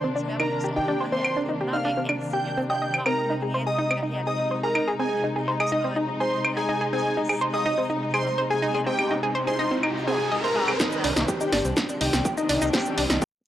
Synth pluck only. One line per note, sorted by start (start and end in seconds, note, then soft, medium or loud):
0.04 0.09 C4 medium
0.16 0.21 D4 medium
0.40 0.45 D#4 medium
0.64 0.72 G4 medium
0.76 0.84 D#4 medium
0.88 0.91 D4 medium
1.00 1.05 C5 medium
1.12 1.17 C4 medium
1.37 1.42 D4 medium
1.49 1.56 D#4 medium
1.61 1.68 G4 medium
1.73 1.80 D#4 medium
1.85 1.88 D4 loud
1.97 2.02 C4 medium
2.09 2.14 D4 medium
2.33 2.41 G4 medium
2.58 2.63 C4 loud
2.70 2.77 D#5 medium
2.82 2.89 D#5 medium
3.06 3.11 C4 medium
3.30 3.35 D#4 medium
3.42 3.50 G#4 medium
3.54 3.62 C5 medium
3.67 3.74 G#4 medium
3.78 3.81 D#4 loud
3.91 3.96 C4 medium
4.03 4.08 D#4 medium
4.27 4.32 G#4 medium
4.51 4.59 C5 medium
4.63 4.71 G#4 medium
4.75 4.78 D#4 medium
4.88 4.92 G#4 medium
4.99 5.04 C4 medium
5.24 5.29 D#4 medium
5.36 5.43 G#4 medium
5.48 5.55 C5 medium
5.60 5.67 G#4 medium
5.72 5.75 D#4 loud
5.84 5.89 C4 medium
5.96 6.01 D#4 medium
6.20 6.25 G#4 medium
6.45 6.52 C5 medium
6.57 6.64 G#4 medium
6.69 6.72 D#4 medium
6.81 6.86 G#4 medium
6.93 6.98 C4 medium
7.17 7.22 D#4 medium
7.29 7.37 G#4 medium
7.41 7.49 C5 medium
7.54 7.61 G#4 medium
7.66 7.69 D#4 loud
7.78 7.83 C4 medium
7.90 7.95 D#4 medium
8.14 8.19 G#4 medium
8.38 8.46 C5 medium
8.50 8.58 G#4 medium
8.62 8.65 D#4 loud
8.75 8.79 G#4 medium
8.86 8.92 C4 medium
9.11 9.16 D#4 medium
9.23 9.30 G#4 medium
9.35 9.43 C5 medium
9.47 9.55 G#4 medium
9.59 9.62 D#4 loud
9.71 9.76 C4 medium
9.83 9.88 D#4 medium
10.07 10.10 C4 medium
10.32 10.37 D#5 medium
10.44 10.47 C5 medium
10.56 10.59 G#4 medium
10.68 10.71 G#4 medium
10.80 10.85 C4 medium
11.04 11.09 D4 medium
11.16 11.24 D#4 medium
11.28 11.36 G4 medium
11.41 11.48 D#4 medium
11.53 11.56 D4 loud
11.65 11.70 C4 medium
11.77 11.82 D4 medium
12.01 12.06 D#4 medium
12.25 12.33 G4 medium
12.38 12.45 D#4 medium
12.49 12.52 D4 medium
12.62 12.67 D#4 loud
12.74 12.79 C4 medium
12.98 13.03 D4 medium
13.10 13.17 D#4 medium